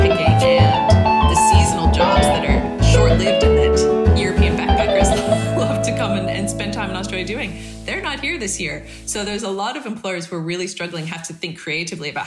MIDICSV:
0, 0, Header, 1, 5, 480
1, 0, Start_track
1, 0, Key_signature, 3, "major"
1, 0, Tempo, 316122
1, 402, Time_signature, 4, 2, 24, 8
1, 15307, End_track
2, 0, Start_track
2, 0, Title_t, "Clean electric guitar"
2, 0, Program_c, 0, 27
2, 0, Note_on_c, 0, 67, 99
2, 156, Note_off_c, 0, 67, 0
2, 158, Note_on_c, 0, 76, 109
2, 393, Note_off_c, 0, 76, 0
2, 399, Note_on_c, 0, 79, 99
2, 633, Note_off_c, 0, 79, 0
2, 634, Note_on_c, 0, 72, 102
2, 870, Note_off_c, 0, 72, 0
2, 879, Note_on_c, 0, 79, 110
2, 1115, Note_off_c, 0, 79, 0
2, 1115, Note_on_c, 0, 81, 93
2, 1347, Note_on_c, 0, 76, 102
2, 1350, Note_off_c, 0, 81, 0
2, 1586, Note_off_c, 0, 76, 0
2, 1603, Note_on_c, 0, 81, 101
2, 1834, Note_off_c, 0, 81, 0
2, 1834, Note_on_c, 0, 84, 96
2, 2069, Note_off_c, 0, 84, 0
2, 2075, Note_on_c, 0, 81, 104
2, 2306, Note_off_c, 0, 81, 0
2, 2306, Note_on_c, 0, 80, 109
2, 2777, Note_off_c, 0, 80, 0
2, 3031, Note_on_c, 0, 74, 97
2, 3045, Note_on_c, 0, 83, 102
2, 3248, Note_off_c, 0, 74, 0
2, 3266, Note_on_c, 0, 74, 98
2, 3274, Note_off_c, 0, 83, 0
2, 3284, Note_on_c, 0, 78, 106
2, 3494, Note_off_c, 0, 74, 0
2, 3521, Note_off_c, 0, 78, 0
2, 3521, Note_on_c, 0, 80, 100
2, 3984, Note_off_c, 0, 80, 0
2, 4466, Note_on_c, 0, 71, 104
2, 4703, Note_off_c, 0, 71, 0
2, 4706, Note_on_c, 0, 76, 89
2, 4943, Note_off_c, 0, 76, 0
2, 4956, Note_on_c, 0, 73, 96
2, 5189, Note_off_c, 0, 73, 0
2, 5193, Note_on_c, 0, 69, 99
2, 6125, Note_off_c, 0, 69, 0
2, 7117, Note_on_c, 0, 79, 99
2, 7271, Note_off_c, 0, 79, 0
2, 7275, Note_on_c, 0, 76, 99
2, 7422, Note_off_c, 0, 76, 0
2, 7428, Note_on_c, 0, 74, 99
2, 7587, Note_off_c, 0, 74, 0
2, 7600, Note_on_c, 0, 79, 85
2, 7753, Note_off_c, 0, 79, 0
2, 7764, Note_on_c, 0, 76, 92
2, 8058, Note_off_c, 0, 76, 0
2, 8076, Note_on_c, 0, 76, 108
2, 14137, Note_off_c, 0, 76, 0
2, 15307, End_track
3, 0, Start_track
3, 0, Title_t, "Steel-string acoustic guitar"
3, 0, Program_c, 1, 25
3, 0, Note_on_c, 1, 52, 62
3, 0, Note_on_c, 1, 56, 71
3, 0, Note_on_c, 1, 59, 72
3, 151, Note_on_c, 1, 64, 57
3, 152, Note_off_c, 1, 59, 0
3, 160, Note_off_c, 1, 52, 0
3, 167, Note_off_c, 1, 56, 0
3, 170, Note_on_c, 1, 59, 51
3, 185, Note_on_c, 1, 56, 55
3, 197, Note_on_c, 1, 52, 44
3, 386, Note_off_c, 1, 52, 0
3, 395, Note_on_c, 1, 45, 83
3, 396, Note_off_c, 1, 64, 0
3, 404, Note_on_c, 1, 52, 85
3, 405, Note_off_c, 1, 56, 0
3, 406, Note_off_c, 1, 59, 0
3, 411, Note_on_c, 1, 57, 88
3, 419, Note_on_c, 1, 61, 92
3, 429, Note_on_c, 1, 64, 85
3, 613, Note_off_c, 1, 64, 0
3, 632, Note_on_c, 1, 64, 63
3, 637, Note_off_c, 1, 61, 0
3, 638, Note_off_c, 1, 45, 0
3, 643, Note_off_c, 1, 52, 0
3, 646, Note_off_c, 1, 57, 0
3, 656, Note_on_c, 1, 61, 57
3, 674, Note_on_c, 1, 57, 54
3, 861, Note_off_c, 1, 57, 0
3, 863, Note_on_c, 1, 52, 67
3, 876, Note_off_c, 1, 64, 0
3, 878, Note_off_c, 1, 61, 0
3, 879, Note_on_c, 1, 57, 71
3, 896, Note_on_c, 1, 61, 65
3, 911, Note_on_c, 1, 64, 74
3, 1091, Note_off_c, 1, 64, 0
3, 1109, Note_on_c, 1, 64, 57
3, 1112, Note_off_c, 1, 52, 0
3, 1115, Note_off_c, 1, 61, 0
3, 1120, Note_off_c, 1, 57, 0
3, 1134, Note_on_c, 1, 61, 50
3, 1154, Note_on_c, 1, 57, 47
3, 1341, Note_off_c, 1, 57, 0
3, 1347, Note_on_c, 1, 50, 82
3, 1355, Note_off_c, 1, 64, 0
3, 1359, Note_on_c, 1, 57, 81
3, 1364, Note_off_c, 1, 61, 0
3, 1370, Note_on_c, 1, 62, 91
3, 1383, Note_on_c, 1, 66, 94
3, 1564, Note_off_c, 1, 66, 0
3, 1582, Note_on_c, 1, 66, 57
3, 1587, Note_off_c, 1, 62, 0
3, 1593, Note_off_c, 1, 50, 0
3, 1599, Note_off_c, 1, 57, 0
3, 1605, Note_on_c, 1, 62, 59
3, 1625, Note_on_c, 1, 57, 45
3, 1822, Note_off_c, 1, 57, 0
3, 1822, Note_on_c, 1, 50, 63
3, 1831, Note_off_c, 1, 66, 0
3, 1838, Note_off_c, 1, 62, 0
3, 1840, Note_on_c, 1, 57, 68
3, 1856, Note_on_c, 1, 62, 74
3, 1868, Note_on_c, 1, 66, 71
3, 2041, Note_off_c, 1, 66, 0
3, 2059, Note_on_c, 1, 66, 57
3, 2067, Note_off_c, 1, 62, 0
3, 2070, Note_off_c, 1, 50, 0
3, 2080, Note_off_c, 1, 57, 0
3, 2085, Note_on_c, 1, 62, 48
3, 2104, Note_on_c, 1, 57, 48
3, 2298, Note_on_c, 1, 40, 76
3, 2306, Note_on_c, 1, 47, 77
3, 2309, Note_off_c, 1, 66, 0
3, 2312, Note_on_c, 1, 52, 87
3, 2313, Note_off_c, 1, 57, 0
3, 2318, Note_off_c, 1, 62, 0
3, 2319, Note_on_c, 1, 56, 87
3, 2325, Note_on_c, 1, 59, 82
3, 2329, Note_on_c, 1, 64, 92
3, 2521, Note_off_c, 1, 64, 0
3, 2539, Note_on_c, 1, 64, 52
3, 2540, Note_off_c, 1, 59, 0
3, 2548, Note_off_c, 1, 40, 0
3, 2552, Note_off_c, 1, 47, 0
3, 2553, Note_off_c, 1, 56, 0
3, 2555, Note_off_c, 1, 52, 0
3, 2558, Note_on_c, 1, 59, 56
3, 2571, Note_on_c, 1, 56, 48
3, 2586, Note_on_c, 1, 52, 50
3, 2766, Note_off_c, 1, 52, 0
3, 2785, Note_on_c, 1, 52, 61
3, 2786, Note_off_c, 1, 56, 0
3, 2788, Note_off_c, 1, 64, 0
3, 2798, Note_off_c, 1, 59, 0
3, 2804, Note_on_c, 1, 56, 57
3, 2821, Note_on_c, 1, 59, 68
3, 2830, Note_on_c, 1, 64, 67
3, 3006, Note_off_c, 1, 64, 0
3, 3024, Note_off_c, 1, 59, 0
3, 3024, Note_on_c, 1, 64, 54
3, 3031, Note_off_c, 1, 52, 0
3, 3041, Note_off_c, 1, 56, 0
3, 3043, Note_on_c, 1, 59, 48
3, 3058, Note_on_c, 1, 56, 49
3, 3072, Note_on_c, 1, 52, 41
3, 3267, Note_off_c, 1, 52, 0
3, 3270, Note_on_c, 1, 40, 88
3, 3271, Note_off_c, 1, 64, 0
3, 3274, Note_off_c, 1, 56, 0
3, 3276, Note_on_c, 1, 47, 88
3, 3280, Note_off_c, 1, 59, 0
3, 3285, Note_on_c, 1, 52, 96
3, 3292, Note_on_c, 1, 56, 86
3, 3297, Note_on_c, 1, 59, 98
3, 3303, Note_on_c, 1, 64, 97
3, 3487, Note_off_c, 1, 64, 0
3, 3505, Note_on_c, 1, 64, 59
3, 3506, Note_off_c, 1, 59, 0
3, 3513, Note_off_c, 1, 40, 0
3, 3516, Note_off_c, 1, 47, 0
3, 3521, Note_off_c, 1, 52, 0
3, 3524, Note_off_c, 1, 56, 0
3, 3525, Note_on_c, 1, 59, 50
3, 3540, Note_on_c, 1, 56, 54
3, 3549, Note_on_c, 1, 52, 51
3, 3730, Note_off_c, 1, 52, 0
3, 3749, Note_on_c, 1, 52, 63
3, 3750, Note_off_c, 1, 56, 0
3, 3751, Note_off_c, 1, 64, 0
3, 3760, Note_off_c, 1, 59, 0
3, 3768, Note_on_c, 1, 56, 69
3, 3787, Note_on_c, 1, 59, 69
3, 3797, Note_on_c, 1, 64, 65
3, 3968, Note_off_c, 1, 64, 0
3, 3984, Note_off_c, 1, 59, 0
3, 3986, Note_on_c, 1, 64, 52
3, 3992, Note_off_c, 1, 52, 0
3, 3996, Note_off_c, 1, 56, 0
3, 4002, Note_on_c, 1, 59, 46
3, 4015, Note_on_c, 1, 56, 50
3, 4030, Note_on_c, 1, 52, 41
3, 4219, Note_off_c, 1, 52, 0
3, 4228, Note_on_c, 1, 45, 97
3, 4231, Note_off_c, 1, 64, 0
3, 4238, Note_on_c, 1, 52, 88
3, 4239, Note_off_c, 1, 56, 0
3, 4239, Note_off_c, 1, 59, 0
3, 4245, Note_on_c, 1, 57, 85
3, 4253, Note_on_c, 1, 61, 91
3, 4261, Note_on_c, 1, 64, 97
3, 4448, Note_off_c, 1, 64, 0
3, 4467, Note_on_c, 1, 64, 52
3, 4470, Note_off_c, 1, 61, 0
3, 4472, Note_off_c, 1, 45, 0
3, 4477, Note_off_c, 1, 52, 0
3, 4480, Note_off_c, 1, 57, 0
3, 4489, Note_on_c, 1, 61, 51
3, 4513, Note_on_c, 1, 57, 50
3, 4704, Note_off_c, 1, 57, 0
3, 4707, Note_on_c, 1, 45, 75
3, 4711, Note_off_c, 1, 64, 0
3, 4714, Note_off_c, 1, 61, 0
3, 4715, Note_on_c, 1, 52, 79
3, 4722, Note_on_c, 1, 57, 87
3, 4732, Note_on_c, 1, 61, 80
3, 4739, Note_on_c, 1, 64, 86
3, 4920, Note_off_c, 1, 64, 0
3, 4938, Note_on_c, 1, 64, 56
3, 4946, Note_off_c, 1, 61, 0
3, 4951, Note_off_c, 1, 45, 0
3, 4955, Note_off_c, 1, 52, 0
3, 4959, Note_off_c, 1, 57, 0
3, 4965, Note_on_c, 1, 61, 47
3, 4989, Note_on_c, 1, 57, 46
3, 5178, Note_off_c, 1, 57, 0
3, 5178, Note_on_c, 1, 50, 65
3, 5187, Note_off_c, 1, 64, 0
3, 5196, Note_on_c, 1, 57, 63
3, 5200, Note_off_c, 1, 61, 0
3, 5210, Note_on_c, 1, 62, 63
3, 5223, Note_on_c, 1, 66, 68
3, 5407, Note_off_c, 1, 66, 0
3, 5425, Note_on_c, 1, 66, 59
3, 5427, Note_off_c, 1, 50, 0
3, 5430, Note_off_c, 1, 62, 0
3, 5436, Note_off_c, 1, 57, 0
3, 5448, Note_on_c, 1, 62, 54
3, 5469, Note_on_c, 1, 57, 52
3, 5653, Note_off_c, 1, 57, 0
3, 5660, Note_on_c, 1, 50, 82
3, 5663, Note_off_c, 1, 62, 0
3, 5670, Note_off_c, 1, 66, 0
3, 5671, Note_on_c, 1, 57, 79
3, 5681, Note_on_c, 1, 62, 93
3, 5692, Note_on_c, 1, 66, 96
3, 5882, Note_off_c, 1, 66, 0
3, 5901, Note_on_c, 1, 66, 61
3, 5904, Note_off_c, 1, 62, 0
3, 5908, Note_off_c, 1, 50, 0
3, 5913, Note_off_c, 1, 57, 0
3, 5922, Note_on_c, 1, 62, 59
3, 5944, Note_on_c, 1, 57, 50
3, 6142, Note_on_c, 1, 40, 81
3, 6148, Note_off_c, 1, 66, 0
3, 6149, Note_on_c, 1, 47, 101
3, 6155, Note_off_c, 1, 57, 0
3, 6156, Note_on_c, 1, 52, 99
3, 6159, Note_off_c, 1, 62, 0
3, 6162, Note_on_c, 1, 56, 92
3, 6168, Note_on_c, 1, 59, 98
3, 6172, Note_on_c, 1, 68, 105
3, 6358, Note_off_c, 1, 68, 0
3, 6376, Note_on_c, 1, 68, 62
3, 6377, Note_off_c, 1, 59, 0
3, 6389, Note_off_c, 1, 40, 0
3, 6391, Note_off_c, 1, 56, 0
3, 6392, Note_off_c, 1, 47, 0
3, 6395, Note_on_c, 1, 59, 65
3, 6396, Note_off_c, 1, 52, 0
3, 6409, Note_on_c, 1, 56, 54
3, 6422, Note_on_c, 1, 52, 51
3, 6622, Note_off_c, 1, 52, 0
3, 6625, Note_off_c, 1, 56, 0
3, 6626, Note_off_c, 1, 68, 0
3, 6626, Note_on_c, 1, 40, 88
3, 6632, Note_on_c, 1, 47, 89
3, 6635, Note_off_c, 1, 59, 0
3, 6640, Note_on_c, 1, 52, 85
3, 6643, Note_on_c, 1, 56, 91
3, 6652, Note_on_c, 1, 59, 93
3, 6658, Note_on_c, 1, 68, 97
3, 6846, Note_off_c, 1, 68, 0
3, 6864, Note_on_c, 1, 68, 62
3, 6865, Note_off_c, 1, 59, 0
3, 6871, Note_off_c, 1, 40, 0
3, 6874, Note_off_c, 1, 47, 0
3, 6878, Note_off_c, 1, 52, 0
3, 6880, Note_off_c, 1, 56, 0
3, 6883, Note_on_c, 1, 59, 62
3, 6900, Note_on_c, 1, 56, 51
3, 6913, Note_on_c, 1, 52, 54
3, 7082, Note_off_c, 1, 52, 0
3, 7100, Note_off_c, 1, 56, 0
3, 7100, Note_on_c, 1, 52, 59
3, 7110, Note_off_c, 1, 68, 0
3, 7114, Note_off_c, 1, 59, 0
3, 7118, Note_on_c, 1, 56, 71
3, 7132, Note_on_c, 1, 59, 63
3, 7144, Note_on_c, 1, 68, 75
3, 7325, Note_off_c, 1, 68, 0
3, 7343, Note_off_c, 1, 59, 0
3, 7343, Note_on_c, 1, 68, 54
3, 7348, Note_off_c, 1, 52, 0
3, 7357, Note_off_c, 1, 56, 0
3, 7362, Note_on_c, 1, 59, 52
3, 7374, Note_on_c, 1, 56, 50
3, 7386, Note_on_c, 1, 52, 47
3, 7578, Note_off_c, 1, 52, 0
3, 7580, Note_on_c, 1, 40, 75
3, 7585, Note_off_c, 1, 56, 0
3, 7587, Note_off_c, 1, 59, 0
3, 7590, Note_off_c, 1, 68, 0
3, 7590, Note_on_c, 1, 47, 83
3, 7597, Note_on_c, 1, 52, 80
3, 7603, Note_on_c, 1, 56, 86
3, 7605, Note_on_c, 1, 59, 93
3, 7614, Note_on_c, 1, 68, 88
3, 7809, Note_off_c, 1, 68, 0
3, 7825, Note_off_c, 1, 59, 0
3, 7827, Note_on_c, 1, 68, 55
3, 7828, Note_off_c, 1, 40, 0
3, 7833, Note_off_c, 1, 47, 0
3, 7836, Note_off_c, 1, 52, 0
3, 7840, Note_off_c, 1, 56, 0
3, 7844, Note_on_c, 1, 59, 54
3, 7860, Note_on_c, 1, 56, 52
3, 7872, Note_on_c, 1, 52, 44
3, 7992, Note_on_c, 1, 45, 81
3, 8060, Note_off_c, 1, 52, 0
3, 8072, Note_off_c, 1, 68, 0
3, 8079, Note_on_c, 1, 52, 79
3, 8080, Note_off_c, 1, 59, 0
3, 8088, Note_off_c, 1, 56, 0
3, 8154, Note_on_c, 1, 57, 80
3, 8215, Note_on_c, 1, 61, 88
3, 8279, Note_on_c, 1, 64, 88
3, 14155, Note_off_c, 1, 45, 0
3, 14199, Note_off_c, 1, 52, 0
3, 14236, Note_off_c, 1, 57, 0
3, 14267, Note_off_c, 1, 61, 0
3, 14299, Note_off_c, 1, 64, 0
3, 15307, End_track
4, 0, Start_track
4, 0, Title_t, "Upright bass"
4, 0, Program_c, 2, 32
4, 0, Note_on_c, 2, 40, 96
4, 158, Note_off_c, 2, 40, 0
4, 408, Note_on_c, 2, 45, 86
4, 638, Note_off_c, 2, 45, 0
4, 891, Note_on_c, 2, 44, 99
4, 1119, Note_off_c, 2, 44, 0
4, 1368, Note_on_c, 2, 42, 94
4, 1597, Note_off_c, 2, 42, 0
4, 1848, Note_on_c, 2, 38, 93
4, 2076, Note_off_c, 2, 38, 0
4, 2317, Note_on_c, 2, 40, 85
4, 2550, Note_off_c, 2, 40, 0
4, 2801, Note_on_c, 2, 38, 98
4, 3032, Note_off_c, 2, 38, 0
4, 3281, Note_on_c, 2, 37, 89
4, 3512, Note_off_c, 2, 37, 0
4, 3760, Note_on_c, 2, 35, 99
4, 3991, Note_off_c, 2, 35, 0
4, 4242, Note_on_c, 2, 33, 79
4, 4743, Note_off_c, 2, 33, 0
4, 5200, Note_on_c, 2, 38, 100
4, 5702, Note_off_c, 2, 38, 0
4, 6155, Note_on_c, 2, 40, 89
4, 6323, Note_off_c, 2, 40, 0
4, 6638, Note_on_c, 2, 38, 86
4, 6841, Note_off_c, 2, 38, 0
4, 7118, Note_on_c, 2, 37, 89
4, 7321, Note_off_c, 2, 37, 0
4, 7594, Note_on_c, 2, 35, 88
4, 7799, Note_off_c, 2, 35, 0
4, 8070, Note_on_c, 2, 33, 92
4, 14134, Note_off_c, 2, 33, 0
4, 15307, End_track
5, 0, Start_track
5, 0, Title_t, "Muted upright bass strokes"
5, 164, Note_on_c, 9, 29, 66
5, 316, Note_off_c, 9, 29, 0
5, 649, Note_on_c, 9, 29, 73
5, 801, Note_off_c, 9, 29, 0
5, 1132, Note_on_c, 9, 29, 76
5, 1284, Note_off_c, 9, 29, 0
5, 1609, Note_on_c, 9, 29, 80
5, 1761, Note_off_c, 9, 29, 0
5, 2085, Note_on_c, 9, 29, 69
5, 2236, Note_off_c, 9, 29, 0
5, 2557, Note_on_c, 9, 29, 79
5, 2708, Note_off_c, 9, 29, 0
5, 3045, Note_on_c, 9, 29, 72
5, 3196, Note_off_c, 9, 29, 0
5, 3523, Note_on_c, 9, 29, 75
5, 3675, Note_off_c, 9, 29, 0
5, 3998, Note_on_c, 9, 29, 64
5, 4150, Note_off_c, 9, 29, 0
5, 4952, Note_on_c, 9, 29, 78
5, 5104, Note_off_c, 9, 29, 0
5, 5917, Note_on_c, 9, 29, 72
5, 6069, Note_off_c, 9, 29, 0
5, 6397, Note_on_c, 9, 29, 69
5, 6549, Note_off_c, 9, 29, 0
5, 7362, Note_on_c, 9, 29, 73
5, 7513, Note_off_c, 9, 29, 0
5, 7838, Note_on_c, 9, 29, 72
5, 7990, Note_off_c, 9, 29, 0
5, 15307, End_track
0, 0, End_of_file